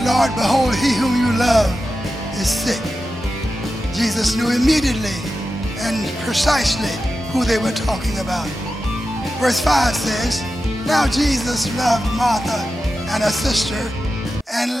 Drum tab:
CC |x---x-----------|----------------|----------------|----------------|
HH |----------------|o---o---o---o---|o---o---o---o---|o---o---o---o---|
SD |----o---oo------|----o-------o---|----o-------o---|----o-------o---|
T1 |-----------o----|----------------|----------------|----------------|
T2 |------------o---|----------------|----------------|----------------|
FT |--------------oo|----------------|----------------|----------------|
BD |------o---------|o-------o-------|o-o---o---o---o-|o-------o-------|

CC |----------------|----------------|----------------|----------------|
HH |o---o---o---o---|o---o---o---o---|o---o---o---o---|o---o---o---o---|
SD |----o-------o---|----o-------o---|----o-------o---|----o-------o---|
T1 |----------------|----------------|----------------|----------------|
T2 |----------------|----------------|----------------|----------------|
FT |----------------|----------------|----------------|----------------|
BD |o-o---o---o---o-|o-------o-------|o-o---o---o---o-|o-------o-------|

CC |----------------|
HH |o---o-----------|
SD |----o---------o-|
T1 |--------oo------|
T2 |-----------o----|
FT |---------------o|
BD |o-----o-----o---|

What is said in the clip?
Lord, behold, he whom you love is sick. Jesus knew immediately and precisely who they were talking about. Verse 5 says, Now Jesus loved Martha and her sister and